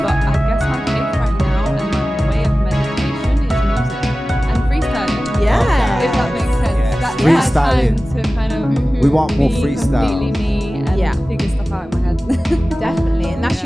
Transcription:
Already playing: C#3 E3 G#3 C#4 D#4 E4 G#4 C#5 D#5
0.08 C#2 G#5, kick, closed hi-hat
0.21 C#2, closed hi-hat
0.34 C#2 E5, kick, closed hi-hat
0.61 C#2 C#4 D#4 E4 G#4 C#5 F#5, closed hi-hat
0.74 closed hi-hat
0.87 C#2 E5, snare, closed hi-hat
1.13 B1 D#5, kick, closed hi-hat
1.26 closed hi-hat
1.40 C#2 C#4 D#4 E4 G#4 C#5, kick, closed hi-hat
1.66 C#3 D#5, closed hi-hat
1.79 C#4 D#4 E4 G#4 C#5, closed hi-hat
1.92 C#2, snare, closed hi-hat
2.19 C#2, kick, closed hi-hat
2.32 C#2, closed hi-hat
2.45 C#2, kick, closed hi-hat
2.71 C#2 C#4 D#4 E4 G#4 C#5, closed hi-hat
2.84 closed hi-hat
2.97 C#2, snare, closed hi-hat
3.24 A1, kick, closed hi-hat
3.37 closed hi-hat
3.50 B1 F#3 B3 C#4 F#4 B4 C#5 E5, kick, closed hi-hat
3.76 B2 F#5, closed hi-hat
3.90 B3 C#4 F#4 B4 C#5, closed hi-hat
4.03 B1, snare, closed hi-hat
4.29 B1 F#5, kick, closed hi-hat
4.42 B1, closed hi-hat
4.55 B1, kick, closed hi-hat
4.82 B1 B3 C#4 F#4 B4 C#5 D#5, closed hi-hat
4.95 closed hi-hat
5.08 B1, snare, closed hi-hat
5.34 A1, kick, closed hi-hat
5.47 closed hi-hat
5.61 B1 B3 C#4 F#4 B4 C#5, kick, closed hi-hat
5.87 B2, closed hi-hat
5.96 B4
6.00 B3 C#4 F#4 B4 C#5, closed hi-hat
6.13 B1 C#5, snare, closed hi-hat
6.40 B1, kick, closed hi-hat
6.49 B4
6.53 B1, closed hi-hat
6.66 B1 C#5, kick, closed hi-hat
6.92 B1 B3 C#4 F#4 B4 C#5, closed hi-hat
7.05 closed hi-hat
7.18 B1, snare, closed hi-hat
7.45 B1, kick, open hi-hat
7.58 closed hi-hat
7.71 C#2 C#3 E3 G#3 E4, kick, closed hi-hat
7.84 C#2
7.98 closed hi-hat
8.11 C#2
8.24 kick, snare, closed hi-hat
8.37 C#2
8.50 D#4, closed hi-hat
8.63 C#3 C#4
8.76 C#2 B3, kick, closed hi-hat
9.03 C#2 A3, closed hi-hat
9.16 C#2
9.29 E2 G#3, kick, snare, closed hi-hat
9.55 E2 B3, closed hi-hat
9.75 D#4
9.82 C#2 C#3 A3 B3 C#4, kick, closed hi-hat
9.95 C#2
10.08 closed hi-hat
10.21 C#2
10.35 kick, snare, closed hi-hat
10.48 C#2
10.61 closed hi-hat
10.74 C#3
10.87 C#2, kick, closed hi-hat
11.13 C#2, closed hi-hat
11.27 C#2
11.39 E2, kick, snare, closed hi-hat
11.66 E2, closed hi-hat
11.92 E2 B2 E3 G#3 E4, kick, closed hi-hat
12.05 E2
12.19 closed hi-hat
12.32 E2
12.45 kick, snare, closed hi-hat
12.58 E2
12.71 D#4, closed hi-hat
12.84 E3 E4
12.97 E2, kick, closed hi-hat
13.24 E2 C#4, closed hi-hat
13.37 E2
13.50 G#2, kick, snare, closed hi-hat

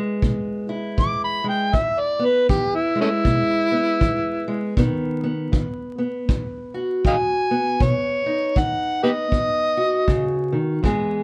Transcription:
Already playing: E3 G#3 B3 E4
0.22 B2, kick
0.69 E4
0.98 E3 D6, kick
1.25 B5
1.44 G#3
1.49 G5
1.74 E2 E5, kick
2.00 D5
2.19 B3
2.26 B4
2.49 E3 G4, kick
2.75 E4
2.95 G#3
3.01 A3 C#4 E4
3.25 B2, kick
3.72 B3
4.01 E3, kick
4.48 G#3
4.77 B2 D#3 B3, kick
5.24 B3
5.52 D#3, kick
5.98 B3
6.29 F#2, kick
6.74 F#4
7.05 D#3 D#5 F5 G#5, kick
7.51 B3
7.80 B2 C#5, kick
8.26 D#4
8.56 D#3 F#5, kick
9.03 B3 G4 B4 D#5
9.32 F#2, kick
9.77 F#4
10.07 C#3, kick
10.52 D#3
10.83 E2 E3 G#3 B3 G#4, kick

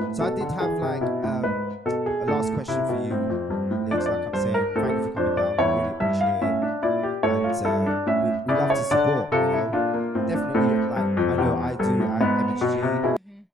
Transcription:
0.00 A2
0.20 B2 A4
0.41 D3
0.60 E3 G#4
0.82 C3
1.01 B2 E4
1.24 A2
1.43 G#2 B4
1.86 B2 A4
2.06 G#4
2.28 A2 A4
2.68 C3 E4
2.89 B2
3.11 A2 C4
3.30 F2
3.50 G2
3.71 A2
3.91 F2 D4 D5
3.98 C5
4.06 D5
4.33 G2 C5
4.54 A#4
4.75 A2 C4 A4
4.83 G4
4.89 A4
5.17 F2 D4 C5
5.37 D5
5.58 E2 E4 C#5
6.00 G2 E5
6.21 F5
6.41 A2 C#4 E5
6.62 D4
6.83 A#2 E4 D5
7.03 G4
7.23 A2 A4 C#5
7.44 F4
7.65 G2 E4 A4
7.86 D4
8.07 A2 C#4 E5
8.48 C#3 E4 D5
8.70 C#5
8.91 D3 D4 D5
9.32 C3 F4 A4
9.53 E4
9.73 A#2 D4 F4
9.94 A#3
10.15 A2 C4
10.34 D4
10.54 A2 C4 A4
10.96 G2
11.17 F2
11.38 E2 G4
11.79 G2 A4
12.00 A2
12.20 G#2 B3 B4
12.61 B2
12.82 C3
13.03 B2 E4 G#4

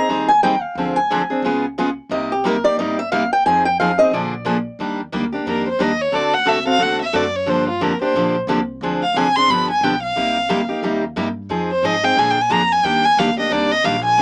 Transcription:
Already playing: A#5
0.09 D#2 D#3 G3 C4 D#4 G#4
0.28 G#5
0.43 D#3 G3 C4 D#4 G#4 G5
0.62 F5
0.75 D2 D3 F3 C4 D4 G#4
0.96 G#5
1.10 D3 F3 C4 D4 G#4
1.30 C4 D4 G#4
1.42 C#2 C#3 G#3 B3 F4 G#4
1.78 C#3 G#3 B3 F4 G#4
2.09 C2 C3 G3 A#3 D#4 G4 D#5
2.32 G4
2.44 C3 G3 A#3 D#4 G4 A#4
2.64 A#3 D#4 G4 D5
2.77 G1 C3 G3 A#3 D#4 G4 D#5
2.99 E5
3.12 C3 G3 A#3 D#4 G4 F5
3.33 G5
3.46 F2 F3 C4 D#4 G#4 G#5
3.65 G5
3.80 F3 C4 D#4 G#4 F5
3.98 C4 D#4 G#4 D#5
4.12 A#1 D3 F3 A#3 D4 G#4 D5
4.45 D3 F3 A#3 D4 G#4
4.79 D#2 D#3 G3 A#3 D4 G4
5.12 D2 D#3 G3 A#3 D4 G4
5.32 A#3 D4 G4
5.46 F2 D#3 G3 A#3 D4 G4 A#4
5.68 C5
5.79 D#2 D#3 G3 A#3 D4 G4 D#5
6.01 C#5
6.12 D2 D3 A3 C4 F#4 A4 D5
6.34 F#5
6.45 C2 D3 A3 C4 F#4 A4 E5
6.65 C4 F#4 A4 F5
6.79 E2 D3 A3 C4 F#4 A4
6.83 F#5
7.02 E5
7.13 F#2 D3 A3 C4 F#4 A4 D5
7.36 C#5
7.46 G2 D3 F3 A#3 D4 G4 C5
7.69 F4
7.81 F2 D3 F3 A#3 D4 G4 A#4
8.00 A#3 D4 G4 C5, muted upright bass stroke
8.14 A#1 D3 F3 A#3 D4 G4
8.47 C2 D3 F3 A#3 D4 G4
8.81 D2 D3 F3 C4 D4 G#4
9.03 F5
9.14 C2 D3 F3 C4 D4 G#4 G#5
9.36 C4 D4 G#4 C6
9.48 G1 D3 F3 B3 D4 G4 B5
9.71 G#5
9.81 B1 D3 F3 B3 D4 G4 G5
10.03 F5
10.16 C2 C3 G3 A#3 D#4 G4
10.49 D2 C3 G3 A#3 D#4 G4
10.69 A#3 D#4 G4, muted upright bass stroke
10.83 D#2 C3 G3 A#3 D#4 G4
11.16 G2 C3 G3 A#3 D#4 G4
11.49 F2 F3 C4 D#4 G#4
11.72 C5
11.83 G#2 F3 C4 D#4 G#4 D#5
12.03 C4 D#4 G#4 G5
12.17 A#2 D3 F3 A#3 D4 G#4 G#5
12.31 G5
12.41 G#5
12.50 F2 D3 F3 A#3 D4 G#4 A#5
12.72 G#5
12.83 D#2 D#3 G3 A#3 D4 G4 G5
13.05 G#5
13.17 D2 D#3 G3 A#3 D4 G4 F5
13.37 A#3 D4 G4 D#5
13.50 C2 D#3 G3 A#3 D4 G4 D5
13.71 D#5
13.84 A#1 D#3 G3 A#3 D4 G4 F5
14.05 G#5
14.18 F1 F3 C4

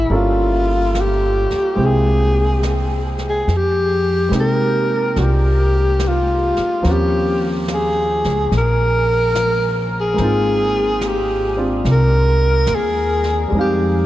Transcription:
Already playing: B3 C#4 E4 F#4 D#5
0.10 G1 G3 A#3 C#4 F4 A4, brush sweep
0.16 F4
0.95 snare, hi-hat pedal
1.01 G4
1.51 muted upright bass stroke, snare
1.75 C2 G#3 A#3 C4 E4 G5
1.80 brush sweep
1.85 G#4
2.63 snare, hi-hat pedal
3.18 snare
3.30 G#4
3.48 F2, brush sweep, snare
3.56 G4
4.29 C3 G#3 A#3 C4, snare, hi-hat pedal
4.33 D#4 G4
4.40 A#4
5.16 C2 A#3 D4 F4 F#4, brush sweep, snare
5.24 G4
6.00 snare, hi-hat pedal
6.08 F4
6.56 muted upright bass stroke, snare
6.83 D#2 F3 A#3 C4 C#4 F4, brush sweep, snare
6.92 G4
7.68 snare, hi-hat pedal
7.74 G#4
8.24 C#2, snare
8.52 A#1, brush sweep, snare
8.58 A#4
9.35 snare, hi-hat pedal
10.01 G#4
10.14 G#3 A#3
10.18 G#1 C4 D#4, brush sweep, snare
10.23 F4
11.01 snare, hi-hat pedal
11.07 G4
11.56 C4 D4 F4
11.85 C2, brush sweep, snare
11.91 A#4
12.67 D#2, snare, hi-hat pedal
12.75 G#4
13.24 snare
13.48 G3 G#3, brush sweep
13.52 F2 C4 D#4
13.59 G4 F5

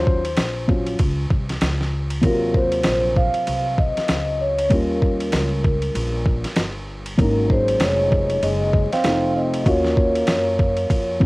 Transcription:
Already playing: D#2 F#3 C#4 F4 C5
0.07 kick
0.25 ride
0.37 A#1, snare, hi-hat pedal, ride
0.68 F#3 C#4 F4, kick
0.86 ride
0.99 C#2, kick, ride
1.30 C2, kick
1.49 snare, ride
1.61 C#2, snare, hi-hat pedal, ride
1.81 snare
2.10 ride
2.21 D#2 C3 F#3 A#3 F4 A#4, kick, ride
2.54 C5, kick
2.72 ride
2.83 A#1, snare, hi-hat pedal, ride
3.16 F5, kick
3.34 muted upright bass stroke, ride
3.47 C2, ride
3.78 D#5, kick
3.97 muted upright bass stroke, snare, ride
4.08 C#2, snare, hi-hat pedal, ride
4.41 C#5
4.58 ride
4.69 D#2 G3 A#3 C#4 F4 A#4, kick, ride
5.02 kick
5.20 ride
5.32 C#2, snare, hi-hat pedal, ride
5.64 kick
5.82 ride
5.95 A#1, ride
6.26 kick
6.44 muted upright bass stroke, snare, ride
6.56 G1, snare, hi-hat pedal, ride
7.06 ride
7.17 G#1 F#3 A#3 C#4 A#4, kick, ride
7.21 D#4
7.50 G#3 C5, kick
7.68 ride
7.80 F1 G#3 C#5, snare, hi-hat pedal, ride
8.12 kick
8.30 ride
8.43 F#1 G#3 D#5, ride
8.73 kick
8.92 C4 F5, muted upright bass stroke, snare, ride
9.04 F1 F3 A3 C4 D#4, snare, hi-hat pedal, ride
9.36 C4 D#5
9.54 ride
9.64 D#2 A#3 C#4 F4 F#4 C#5, kick, ride
9.85 snare
9.97 kick
10.15 ride
10.27 F#2, snare, hi-hat pedal, ride
10.59 kick
10.77 ride
10.90 F2, kick, ride
11.20 F#3 A#3 C#4 F4, kick

